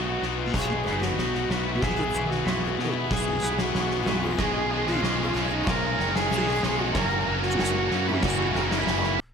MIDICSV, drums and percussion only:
0, 0, Header, 1, 2, 480
1, 0, Start_track
1, 0, Key_signature, 5, "major"
1, 0, Tempo, 640342
1, 1371, Time_signature, 4, 2, 24, 8
1, 6897, End_track
2, 0, Start_track
2, 0, Title_t, "Drums"
2, 169, Note_on_c, 9, 38, 33
2, 244, Note_off_c, 9, 38, 0
2, 405, Note_on_c, 9, 38, 100
2, 406, Note_on_c, 9, 36, 99
2, 480, Note_off_c, 9, 38, 0
2, 481, Note_off_c, 9, 36, 0
2, 647, Note_on_c, 9, 38, 32
2, 722, Note_off_c, 9, 38, 0
2, 765, Note_on_c, 9, 38, 80
2, 840, Note_off_c, 9, 38, 0
2, 889, Note_on_c, 9, 38, 74
2, 963, Note_off_c, 9, 38, 0
2, 1009, Note_on_c, 9, 38, 31
2, 1084, Note_off_c, 9, 38, 0
2, 1128, Note_on_c, 9, 38, 83
2, 1203, Note_off_c, 9, 38, 0
2, 1368, Note_on_c, 9, 36, 97
2, 1371, Note_on_c, 9, 38, 94
2, 1443, Note_off_c, 9, 36, 0
2, 1446, Note_off_c, 9, 38, 0
2, 1734, Note_on_c, 9, 38, 33
2, 1809, Note_off_c, 9, 38, 0
2, 1851, Note_on_c, 9, 38, 81
2, 1926, Note_off_c, 9, 38, 0
2, 2095, Note_on_c, 9, 38, 32
2, 2170, Note_off_c, 9, 38, 0
2, 2330, Note_on_c, 9, 36, 100
2, 2336, Note_on_c, 9, 38, 100
2, 2405, Note_off_c, 9, 36, 0
2, 2410, Note_off_c, 9, 38, 0
2, 2570, Note_on_c, 9, 38, 34
2, 2645, Note_off_c, 9, 38, 0
2, 2687, Note_on_c, 9, 38, 88
2, 2762, Note_off_c, 9, 38, 0
2, 2810, Note_on_c, 9, 38, 80
2, 2885, Note_off_c, 9, 38, 0
2, 2930, Note_on_c, 9, 38, 33
2, 3005, Note_off_c, 9, 38, 0
2, 3047, Note_on_c, 9, 38, 87
2, 3122, Note_off_c, 9, 38, 0
2, 3287, Note_on_c, 9, 38, 98
2, 3288, Note_on_c, 9, 36, 100
2, 3362, Note_off_c, 9, 38, 0
2, 3363, Note_off_c, 9, 36, 0
2, 3652, Note_on_c, 9, 38, 33
2, 3727, Note_off_c, 9, 38, 0
2, 3775, Note_on_c, 9, 38, 88
2, 3850, Note_off_c, 9, 38, 0
2, 4014, Note_on_c, 9, 38, 36
2, 4089, Note_off_c, 9, 38, 0
2, 4251, Note_on_c, 9, 36, 118
2, 4255, Note_on_c, 9, 38, 107
2, 4326, Note_off_c, 9, 36, 0
2, 4330, Note_off_c, 9, 38, 0
2, 4497, Note_on_c, 9, 38, 34
2, 4572, Note_off_c, 9, 38, 0
2, 4615, Note_on_c, 9, 38, 91
2, 4690, Note_off_c, 9, 38, 0
2, 4733, Note_on_c, 9, 38, 77
2, 4807, Note_off_c, 9, 38, 0
2, 4856, Note_on_c, 9, 38, 31
2, 4931, Note_off_c, 9, 38, 0
2, 4971, Note_on_c, 9, 38, 86
2, 5046, Note_off_c, 9, 38, 0
2, 5209, Note_on_c, 9, 38, 112
2, 5210, Note_on_c, 9, 36, 109
2, 5284, Note_off_c, 9, 38, 0
2, 5285, Note_off_c, 9, 36, 0
2, 5567, Note_on_c, 9, 38, 36
2, 5642, Note_off_c, 9, 38, 0
2, 5692, Note_on_c, 9, 38, 82
2, 5767, Note_off_c, 9, 38, 0
2, 5930, Note_on_c, 9, 38, 37
2, 6005, Note_off_c, 9, 38, 0
2, 6167, Note_on_c, 9, 38, 121
2, 6170, Note_on_c, 9, 36, 113
2, 6242, Note_off_c, 9, 38, 0
2, 6245, Note_off_c, 9, 36, 0
2, 6411, Note_on_c, 9, 38, 39
2, 6486, Note_off_c, 9, 38, 0
2, 6532, Note_on_c, 9, 38, 86
2, 6607, Note_off_c, 9, 38, 0
2, 6650, Note_on_c, 9, 38, 84
2, 6725, Note_off_c, 9, 38, 0
2, 6772, Note_on_c, 9, 38, 34
2, 6847, Note_off_c, 9, 38, 0
2, 6897, End_track
0, 0, End_of_file